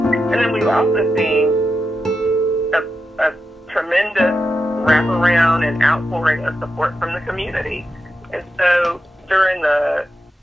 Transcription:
X:1
M:4/4
L:1/16
Q:1/4=44
K:Fphr
V:1 name="Nylon-string guitar"
F2 =A2 A3 A6- A z2 | B16 |]
V:2 name="Grand piano"
[=A,CF]8 z6 [A,CE]2 | [B,=DF]16 |]
V:3 name="Grand piano" clef=bass
=A,,16 | B,,,16 |]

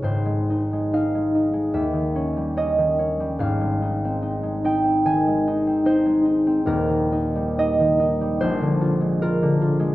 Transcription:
X:1
M:4/4
L:1/16
Q:1/4=73
K:Ab
V:1 name="Harp"
[ce]4 f4 _f4 e4 | f6 g2 a4 c4 | B4 e4 c4 B4 |]
V:2 name="Harp" clef=bass
[A,,,A,,A,] A, E A, E A, E A, E,, E, D G, D E, D G, | [A,,,A,,] A, E C E A, E C E, A, E C E A, E C | [E,,,E,,] E, E G, E E, E G, B,,, =D, F A, F D, F A, |]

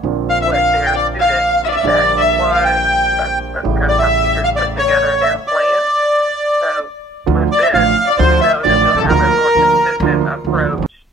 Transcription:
X:1
M:4/4
L:1/16
Q:1/4=133
K:Dm
V:1 name="Bandoneon"
z2 f e f3 g d2 f4 e/2 d/2 e | d3 e3 f g6- g z2 | z2 d e4 f d2 ^c4 e2 | d12 z4 |
z2 d e f3 d c2 e2 d3 A | B8 z8 |]
V:2 name="Violin"
z2 f e f3 g d2 f4 e/2 d/2 e | d3 e3 f g6- g z2 | z2 d e4 f d2 ^c4 e2 | z16 |
z2 d e f3 d c2 e2 d3 A | B8 z8 |]
V:3 name="Grand piano" clef=bass
[B,,,B,,D,B,CF]16 | [B,,,B,,D,G,B,G]16 | [A,,,A,,^C,G,A,E]16 | z16 |
[D,,D,F,A,F]2 z2 [A,,,A,,D,F,A,F]2 z2 [D,,D,F,A,F]2 z2 [A,,,A,,D,F,A,F]2 z/2 =B,,,/2 C,,/2 ^C,,/2 | [D,,D,F,B,F]2 z2 [D,,D,F,B,F]2 z2 [D,,D,F,B,F]2 z2 [D,,D,F,B,F]2 z/2 E,,/2 F,,/2 z/2 |]
V:4 name="Upright bass" clef=bass
B,,,12- B,,,3 z | B,,,12- B,,,3 z | A,,,12- A,,,3 z | z16 |
D,,3/2 z2 z/2 A,,,3/2 z2 z/2 D,,3/2 z2 z/2 A,,,3/2 z =B,,,/2 C,,/2 ^C,,/2 | D,,3/2 z2 z/2 D,,3/2 z2 z/2 D,,3/2 z2 z/2 D,,3/2 z E,,,/2 F,,,/2 ^F,,,/2 |]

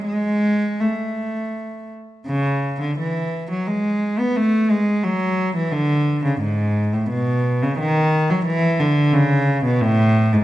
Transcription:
X:1
M:3/4
L:1/16
Q:1/4=88
K:A
V:1 name="Cello" clef=bass
G,4 A,6 z2 | C,3 D, E,3 F, G,3 B, | A,2 G,2 F,3 E, D,3 C, | G,,3 A,, B,,3 C, ^D,3 F, |
E,2 D,2 C,3 B,, A,,3 G,, |]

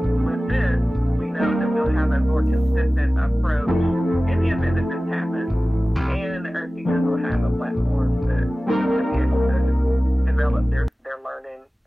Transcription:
X:1
M:4/4
L:1/8
Q:1/4=66
K:F
V:1 name="Synth keys"
[F,B,CDA]3 [G,B,C_EB]4- [G,B,CEB] | [F,A,CEA]6- [F,A,CEA] [F,B,CDA]- | [F,B,CDA]3 [G,B,C_EB]4- [G,B,CEB] |]
V:2 name="Fingered electric bass" clef=bass
B,,, B,,, B,,, z C,,3 B,,, | F,,, F,,, F,,, z A,,, C,, z2 | B,,, B,,, B,,, z C,,3 B,,, |]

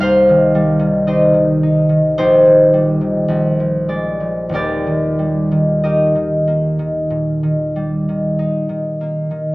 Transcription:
X:1
M:4/4
L:1/16
Q:1/4=48
K:Eb
V:1 name="Harp"
[Gcefg]4 [Gce]4 [EGc]6 d2 | [GBd]4 [GBe]12 |]
V:2 name="Harp" clef=bass
[C,,G,E] E, G, E, E E, E E, B,,, E, G, E, B,,, F, A, F, | [E,,,E,,] E, G, E, E E, B, E, B,, E, G, E, E E, B, E, |]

